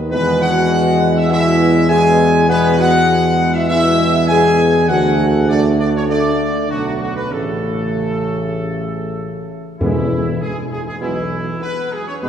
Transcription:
Already playing: tuba D#2
0.10 tuba E2, trombone section B2 G#3, french horn section B3, trumpet section B4
0.42 french horn section F#4, trumpet section F#5
1.16 french horn section E4, trumpet section E5
1.30 trombone section B2 G#3, french horn section E4, trumpet section E5
1.89 trombone section B2 G#3, french horn section G#4, trumpet section G#5
2.48 trombone section B2 G#3, french horn section B3, trumpet section B4
2.78 french horn section F#4, trumpet section F#5
3.54 french horn section E4, trumpet section E5
3.68 trombone section B2 G#3, french horn section E4, trumpet section E5
4.28 trombone section B2 G#3, french horn section G#4, trumpet section G#5
4.88 tuba D2, trombone section D3 A3, french horn section F#4, trumpet section F#5
5.48 trombone section D3 A3, french horn section D4, trumpet section D5
5.80 french horn section D4, trumpet section D5
5.95 french horn section C#4, trumpet section C#5
6.08 trombone section D3 A3, french horn section D4, trumpet section D5
6.69 tuba B1, trombone section D3 A3, french horn section F#3, trumpet section F#4
7.01 french horn section F#3, trumpet section F#4
7.16 french horn section B3, trumpet section B4
7.30 tuba A1, trombone section C#3 A3, french horn section A3, trumpet section A4
9.80 timpani E2, tuba E2, trombone section B2 G#3, french horn section E3, trumpet section E4
10.41 french horn section G#3, trumpet section G#4
10.72 french horn section G#3, trumpet section G#4
10.87 french horn section G#3, trumpet section G#4
11.01 tuba B1, trombone section B2 G#3, french horn section E3, trumpet section E4
11.62 french horn section B3, trumpet section B4
11.92 french horn section G#3, trumpet section G#4
12.07 french horn section C#4, trumpet section C#5
12.22 tuba E2, trombone section B2 G#3, french horn section B3, trumpet section B4

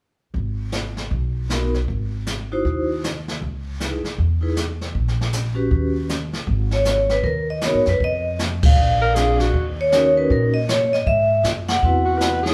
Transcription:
0.34 upright bass G#1, brush sweep, kick
0.72 snare, hi-hat pedal
0.97 snare
1.11 upright bass B1, brush sweep, kick
1.49 vibraphone B3 D#4 F#4 A#4, snare, hi-hat pedal
1.74 snare
1.88 upright bass G#1, brush sweep, kick
2.26 snare, hi-hat pedal
2.52 vibraphone D#4 E4 F#4 C5
2.65 upright bass D#2, brush sweep, kick
3.04 snare, hi-hat pedal
3.28 snare
3.41 upright bass C#2, brush sweep, kick
3.80 vibraphone D#4 E4 G#4 B4, snare, hi-hat pedal
4.03 muted upright bass stroke, snare
4.18 upright bass E2, brush sweep, kick
4.41 vibraphone D#4 E4 G#4 B4
4.56 snare, hi-hat pedal
4.81 snare
4.95 upright bass A#1, brush sweep, kick
5.08 snare
5.21 snare
5.33 snare, hi-hat pedal
5.54 vibraphone C#4 F#4 G4 B4
5.71 upright bass D#2, brush sweep, kick
6.09 snare, hi-hat pedal
6.32 muted upright bass stroke, snare
6.47 upright bass G#1, brush sweep, kick
6.71 vibraphone C#5, snare
6.85 snare, hi-hat pedal
7.09 vibraphone B4, snare
7.23 upright bass D#2, vibraphone A#4, brush sweep, kick
7.50 vibraphone D#5
7.61 vibraphone B3 D#4 F#4 A#4, snare, hi-hat pedal
7.66 vibraphone C#5
7.74 upright bass G#2
7.85 upright bass F#2, vibraphone B4, snare
8.00 upright bass F2, vibraphone D#5, brush sweep, kick
8.39 snare, hi-hat pedal
8.63 upright bass A1, vibraphone F5, kick, ride
8.76 upright bass A#1, brush sweep
9.02 tenor saxophone A#4
9.15 vibraphone C4 D4 F4 G#4, tenor saxophone G#4, snare, hi-hat pedal
9.39 tenor saxophone F#4, snare
9.54 upright bass D#2, brush sweep, kick
9.81 vibraphone C#5
9.92 vibraphone C#4 D#4 F#4 A#4, snare, hi-hat pedal
10.17 vibraphone B4
10.30 upright bass A#2, vibraphone A#4, brush sweep, kick
10.54 vibraphone D#5
10.68 vibraphone C#5, snare, hi-hat pedal
10.93 vibraphone D#5, snare
11.06 upright bass G#2, vibraphone E5, brush sweep, kick
11.43 upright bass F#2, snare, hi-hat pedal
11.69 vibraphone F#5, snare
11.83 upright bass E2, vibraphone C4 E4 F#4 B4, brush sweep, kick
12.05 tenor saxophone F#4
12.18 tenor saxophone B4, snare, hi-hat pedal
12.43 vibraphone D#4 E4 G#4 C#5, tenor saxophone G#4, snare

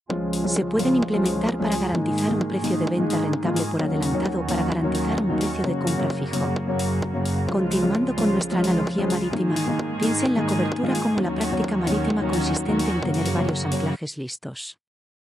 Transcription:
0.10 string section C#2 C#3 F4 G#4, grand piano F3 G#3 C#4 F4, kick
0.33 open hi-hat
0.44 grand piano F3 G#3 C#4 F4
0.56 kick
0.79 grand piano F3 G#3 C#4 F4, open hi-hat
1.02 kick
1.13 grand piano F3 G#3 C#4 F4
1.26 open hi-hat
1.49 kick
1.59 grand piano F3 G#3 C#4 G#4
1.72 open hi-hat
1.94 string section G#2 D#3 A#3, grand piano D#3 G#3 A#3 D#4, kick
2.18 open hi-hat
2.29 grand piano D#3 G#3 A#3 D#4
2.41 kick
2.63 grand piano D#3 G#3 A#3 D#4, open hi-hat
2.87 kick
2.98 grand piano D#3 G#3 A#3 D#4
3.10 open hi-hat
3.33 kick
3.44 grand piano D#3 G#3 A#3 F4
3.56 open hi-hat
3.79 string section D#2 D#3 C#4 F#4, grand piano D#3 F#3 A#3 C#4, kick
4.02 open hi-hat
4.13 grand piano D#3 F#3 A#3 C#4
4.26 kick
4.48 grand piano D#3 F#3 A#3 C#4, open hi-hat
4.72 kick
4.83 grand piano D#3 F#3 A#3 C#4
4.95 open hi-hat
5.18 kick
5.29 grand piano D#3 F#3 A#3 D#4
5.41 open hi-hat
5.63 string section F#2 C#3 A#3, grand piano C#3 F#3 A#3 C#4, kick
5.87 open hi-hat
5.98 grand piano C#3 F#3 A#3 C#4
6.10 kick
6.33 grand piano C#3 F#3 A#3 C#4, open hi-hat
6.56 kick
6.67 grand piano C#3 F#3 A#3 C#4
6.79 open hi-hat
7.02 kick
7.13 grand piano C#3 F#3 A#3 C#4
7.25 open hi-hat
7.48 string section C#2 G#3 F4, grand piano F3 G#3 C#4 F4, kick
7.72 open hi-hat
7.83 grand piano F3 G#3 C#4 F4
7.95 kick
8.17 grand piano F3 G#3 C#4 F4, open hi-hat
8.41 kick
8.52 grand piano F3 G#3 C#4 F4
8.64 open hi-hat
8.87 kick
8.98 grand piano F3 G#3 C#4 G#4
9.10 open hi-hat
9.32 string section G#2 D#3 A#3 G#4, grand piano D#3 G#3 A#3 D#4, kick
9.56 open hi-hat
9.67 grand piano D#3 G#3 A#3 D#4
9.79 kick
10.02 grand piano D#3 G#3 A#3 D#4, open hi-hat
10.26 kick
10.36 grand piano D#3 G#3 A#3 D#4
10.49 open hi-hat
10.72 kick
10.83 grand piano D#3 G#3 A#3 F4
10.95 open hi-hat
11.17 string section D#2 D#3 C#4 F#4, grand piano D#3 F#3 A#3 C#4, kick
11.41 open hi-hat
11.52 grand piano D#3 F#3 A#3 C#4
11.64 kick
11.87 grand piano D#3 F#3 A#3 C#4, open hi-hat
12.10 kick
12.21 grand piano D#3 F#3 A#3 C#4
12.33 open hi-hat
12.56 kick
12.67 grand piano D#3 F#3 A#3 D#4
12.79 open hi-hat
13.02 string section F#2 C#3 A#3, grand piano C#3 F#3 A#3 C#4, kick
13.14 open hi-hat
13.26 open hi-hat
13.37 grand piano C#3 F#3 A#3 C#4
13.49 kick
13.71 grand piano C#3 F#3 A#3 C#4, open hi-hat

